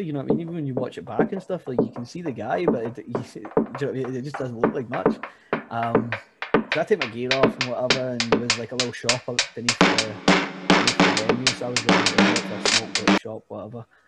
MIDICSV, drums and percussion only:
0, 0, Header, 1, 2, 480
1, 0, Start_track
1, 0, Tempo, 594059
1, 245, Time_signature, 4, 2, 24, 8
1, 10647, End_track
2, 0, Start_track
2, 0, Title_t, "Drums"
2, 243, Note_on_c, 9, 36, 106
2, 324, Note_off_c, 9, 36, 0
2, 385, Note_on_c, 9, 42, 49
2, 465, Note_off_c, 9, 42, 0
2, 623, Note_on_c, 9, 36, 54
2, 625, Note_on_c, 9, 42, 60
2, 704, Note_off_c, 9, 36, 0
2, 706, Note_off_c, 9, 42, 0
2, 864, Note_on_c, 9, 42, 33
2, 945, Note_off_c, 9, 42, 0
2, 962, Note_on_c, 9, 36, 97
2, 1043, Note_off_c, 9, 36, 0
2, 1102, Note_on_c, 9, 42, 61
2, 1183, Note_off_c, 9, 42, 0
2, 1344, Note_on_c, 9, 42, 34
2, 1425, Note_off_c, 9, 42, 0
2, 1443, Note_on_c, 9, 36, 91
2, 1523, Note_off_c, 9, 36, 0
2, 1583, Note_on_c, 9, 42, 64
2, 1664, Note_off_c, 9, 42, 0
2, 1823, Note_on_c, 9, 42, 48
2, 1904, Note_off_c, 9, 42, 0
2, 2062, Note_on_c, 9, 42, 62
2, 2142, Note_off_c, 9, 42, 0
2, 2163, Note_on_c, 9, 36, 109
2, 2243, Note_off_c, 9, 36, 0
2, 2304, Note_on_c, 9, 42, 49
2, 2384, Note_off_c, 9, 42, 0
2, 2543, Note_on_c, 9, 42, 59
2, 2544, Note_on_c, 9, 36, 58
2, 2624, Note_off_c, 9, 36, 0
2, 2624, Note_off_c, 9, 42, 0
2, 2786, Note_on_c, 9, 42, 32
2, 2836, Note_off_c, 9, 42, 0
2, 2836, Note_on_c, 9, 42, 26
2, 2884, Note_on_c, 9, 36, 98
2, 2887, Note_off_c, 9, 42, 0
2, 2887, Note_on_c, 9, 42, 23
2, 2958, Note_off_c, 9, 42, 0
2, 2958, Note_on_c, 9, 42, 18
2, 2964, Note_off_c, 9, 36, 0
2, 3027, Note_off_c, 9, 42, 0
2, 3027, Note_on_c, 9, 42, 64
2, 3108, Note_off_c, 9, 42, 0
2, 3267, Note_on_c, 9, 42, 34
2, 3348, Note_off_c, 9, 42, 0
2, 3507, Note_on_c, 9, 42, 65
2, 3588, Note_off_c, 9, 42, 0
2, 3745, Note_on_c, 9, 36, 101
2, 3748, Note_on_c, 9, 42, 49
2, 3826, Note_off_c, 9, 36, 0
2, 3829, Note_off_c, 9, 42, 0
2, 3988, Note_on_c, 9, 42, 61
2, 4069, Note_off_c, 9, 42, 0
2, 4086, Note_on_c, 9, 36, 113
2, 4166, Note_off_c, 9, 36, 0
2, 4228, Note_on_c, 9, 42, 49
2, 4309, Note_off_c, 9, 42, 0
2, 4466, Note_on_c, 9, 36, 59
2, 4468, Note_on_c, 9, 42, 61
2, 4547, Note_off_c, 9, 36, 0
2, 4549, Note_off_c, 9, 42, 0
2, 4708, Note_on_c, 9, 42, 34
2, 4789, Note_off_c, 9, 42, 0
2, 4806, Note_on_c, 9, 36, 101
2, 4886, Note_off_c, 9, 36, 0
2, 4948, Note_on_c, 9, 42, 61
2, 5029, Note_off_c, 9, 42, 0
2, 5188, Note_on_c, 9, 42, 33
2, 5269, Note_off_c, 9, 42, 0
2, 5286, Note_on_c, 9, 36, 101
2, 5367, Note_off_c, 9, 36, 0
2, 5428, Note_on_c, 9, 42, 64
2, 5509, Note_off_c, 9, 42, 0
2, 5668, Note_on_c, 9, 42, 50
2, 5749, Note_off_c, 9, 42, 0
2, 5907, Note_on_c, 9, 42, 62
2, 5988, Note_off_c, 9, 42, 0
2, 6005, Note_on_c, 9, 36, 116
2, 6086, Note_off_c, 9, 36, 0
2, 6148, Note_on_c, 9, 42, 47
2, 6229, Note_off_c, 9, 42, 0
2, 6386, Note_on_c, 9, 36, 59
2, 6388, Note_on_c, 9, 42, 59
2, 6466, Note_off_c, 9, 36, 0
2, 6469, Note_off_c, 9, 42, 0
2, 6626, Note_on_c, 9, 42, 32
2, 6707, Note_off_c, 9, 42, 0
2, 6725, Note_on_c, 9, 36, 102
2, 6806, Note_off_c, 9, 36, 0
2, 6867, Note_on_c, 9, 42, 61
2, 6947, Note_off_c, 9, 42, 0
2, 7107, Note_on_c, 9, 42, 33
2, 7187, Note_off_c, 9, 42, 0
2, 7346, Note_on_c, 9, 42, 63
2, 7427, Note_off_c, 9, 42, 0
2, 7585, Note_on_c, 9, 42, 47
2, 7666, Note_off_c, 9, 42, 0
2, 7826, Note_on_c, 9, 42, 59
2, 7907, Note_off_c, 9, 42, 0
2, 7925, Note_on_c, 9, 36, 112
2, 7925, Note_on_c, 9, 38, 47
2, 8006, Note_off_c, 9, 36, 0
2, 8006, Note_off_c, 9, 38, 0
2, 8067, Note_on_c, 9, 42, 51
2, 8148, Note_off_c, 9, 42, 0
2, 8305, Note_on_c, 9, 36, 59
2, 8307, Note_on_c, 9, 38, 41
2, 8307, Note_on_c, 9, 42, 61
2, 8386, Note_off_c, 9, 36, 0
2, 8388, Note_off_c, 9, 38, 0
2, 8388, Note_off_c, 9, 42, 0
2, 8644, Note_on_c, 9, 36, 101
2, 8645, Note_on_c, 9, 38, 51
2, 8725, Note_off_c, 9, 36, 0
2, 8726, Note_off_c, 9, 38, 0
2, 8787, Note_on_c, 9, 42, 66
2, 8867, Note_off_c, 9, 42, 0
2, 8885, Note_on_c, 9, 38, 51
2, 8966, Note_off_c, 9, 38, 0
2, 9025, Note_on_c, 9, 42, 36
2, 9106, Note_off_c, 9, 42, 0
2, 9125, Note_on_c, 9, 36, 103
2, 9206, Note_off_c, 9, 36, 0
2, 9265, Note_on_c, 9, 42, 65
2, 9346, Note_off_c, 9, 42, 0
2, 9506, Note_on_c, 9, 42, 50
2, 9586, Note_off_c, 9, 42, 0
2, 9606, Note_on_c, 9, 38, 55
2, 9687, Note_off_c, 9, 38, 0
2, 9746, Note_on_c, 9, 42, 63
2, 9827, Note_off_c, 9, 42, 0
2, 9845, Note_on_c, 9, 36, 122
2, 9847, Note_on_c, 9, 38, 58
2, 9925, Note_off_c, 9, 36, 0
2, 9928, Note_off_c, 9, 38, 0
2, 9986, Note_on_c, 9, 42, 54
2, 10067, Note_off_c, 9, 42, 0
2, 10225, Note_on_c, 9, 36, 62
2, 10228, Note_on_c, 9, 42, 30
2, 10245, Note_off_c, 9, 42, 0
2, 10245, Note_on_c, 9, 42, 36
2, 10248, Note_off_c, 9, 42, 0
2, 10248, Note_on_c, 9, 42, 40
2, 10276, Note_off_c, 9, 42, 0
2, 10276, Note_on_c, 9, 42, 44
2, 10291, Note_off_c, 9, 42, 0
2, 10291, Note_on_c, 9, 42, 51
2, 10306, Note_off_c, 9, 36, 0
2, 10309, Note_off_c, 9, 42, 0
2, 10309, Note_on_c, 9, 42, 56
2, 10390, Note_off_c, 9, 42, 0
2, 10466, Note_on_c, 9, 42, 36
2, 10547, Note_off_c, 9, 42, 0
2, 10565, Note_on_c, 9, 36, 105
2, 10565, Note_on_c, 9, 38, 65
2, 10646, Note_off_c, 9, 36, 0
2, 10646, Note_off_c, 9, 38, 0
2, 10647, End_track
0, 0, End_of_file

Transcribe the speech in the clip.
You know what I mean? Even when you watch it back and stuff, like you can see the guy, but it, you, you know I mean? it just doesn't look like much. Um, so I take my gear off and whatever, and there was like a little shop beneath the beneath the venue. So I was gonna I'm going out for a smoke, go to the shop, whatever.